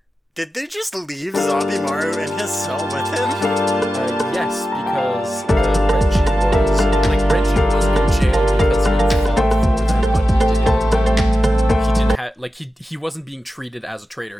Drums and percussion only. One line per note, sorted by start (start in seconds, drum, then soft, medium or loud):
1.35 shaker medium
1.50 shaker medium
1.61 shaker medium
1.75 shaker medium
1.87 shaker medium
2.01 shaker soft
2.13 shaker medium
2.27 shaker medium
2.39 shaker medium
2.53 shaker soft
2.64 shaker medium
2.79 shaker medium
2.90 shaker medium
3.05 shaker medium
3.16 shaker medium
3.31 shaker soft
3.42 shaker medium
3.57 shaker medium
3.68 shaker medium
3.82 cross-stick medium
3.82 shaker medium
3.94 shaker medium
4.08 shaker soft
4.20 cross-stick medium
4.20 shaker medium
4.34 shaker medium
5.49 kick loud
5.49 low conga medium
5.49 shaker medium
5.64 shaker medium
5.75 high conga medium
5.75 shaker medium
5.89 cross-stick medium
5.89 high conga medium
5.89 shaker medium
6.01 kick medium
6.01 shaker medium
6.15 kick loud
6.15 high conga medium
6.15 shaker medium
6.27 cross-stick medium
6.27 shaker medium
6.41 shaker medium
6.53 kick loud
6.53 low conga medium
6.53 shaker medium
6.67 shaker soft
6.78 cross-stick loud
6.78 high conga medium
6.78 shaker medium
6.93 high conga medium
6.93 shaker medium
7.04 kick medium
7.04 clap medium
7.04 shaker medium
7.19 shaker medium
7.30 cross-stick loud
7.30 high conga medium
7.30 low conga medium
7.30 shaker medium
7.45 shaker medium
7.56 kick loud
7.56 low conga medium
7.56 shaker medium
7.70 shaker medium
7.81 high conga medium
7.81 shaker medium
7.96 cross-stick medium
7.96 high conga medium
7.96 shaker medium
8.08 kick medium
8.08 shaker medium
8.21 kick medium
8.21 high conga medium
8.21 shaker soft
8.34 shaker medium
8.48 shaker medium
8.60 kick loud
8.60 low conga medium
8.60 shaker medium
8.74 shaker soft
8.85 cross-stick medium
8.85 high conga medium
8.85 shaker medium
8.99 high conga medium
8.99 shaker medium
9.11 kick medium
9.11 clap medium
9.11 shaker medium
9.25 cross-stick medium
9.25 shaker medium
9.37 high conga medium
9.37 low conga medium
9.37 shaker medium
9.51 cross-stick medium
9.51 shaker medium
9.63 kick loud
9.63 low conga medium
9.63 shaker medium
9.77 shaker medium
9.88 high conga medium
9.88 shaker loud
10.03 cross-stick medium
10.03 high conga medium
10.03 shaker medium
10.15 kick medium
10.15 shaker medium
10.29 kick loud
10.29 high conga medium
10.29 shaker medium
10.41 cross-stick medium
10.41 shaker medium
10.55 shaker medium
10.66 kick loud
10.66 low conga medium
10.66 shaker medium
10.81 shaker soft
10.92 cross-stick loud
10.92 high conga medium
10.92 shaker medium
11.06 high conga medium
11.06 shaker medium
11.18 kick medium
11.18 clap medium
11.18 shaker medium
11.33 shaker medium
11.44 cross-stick medium
11.44 high conga medium
11.44 low conga medium
11.44 shaker medium
11.58 shaker medium
11.70 kick loud
11.70 low conga medium
11.70 shaker medium
11.84 shaker medium
11.95 high conga medium
11.95 shaker medium
12.10 cross-stick medium
12.10 high conga medium
12.10 shaker medium